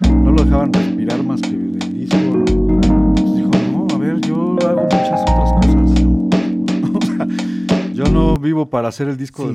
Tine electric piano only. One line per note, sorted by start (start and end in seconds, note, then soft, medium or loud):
0.00 2.06 F#3 medium
0.00 2.08 A#3 medium
0.06 2.10 C#4 medium
0.06 2.12 D#4 medium
2.15 2.33 F#3 soft
2.15 2.33 D#4 medium
2.34 2.67 A#3 medium
2.34 2.66 F#4 medium
2.69 3.02 F#3 soft
2.69 2.89 D#4 medium
2.78 5.55 G3 medium
2.78 5.57 A#3 medium
2.86 5.59 C4 medium
2.86 5.61 D#4 medium
4.58 4.76 C5 medium
4.77 4.91 D#5 medium
4.93 5.11 G5 medium
5.13 5.26 G#5 medium
5.27 5.60 A#5 medium
5.57 7.99 F#3 medium
5.61 8.01 A#3 medium
5.61 8.03 C#4 medium
5.68 8.05 D#4 medium
8.03 8.36 F#3 medium
8.03 8.36 A#3 soft
8.03 8.36 C#4 soft
8.09 8.36 F#4 medium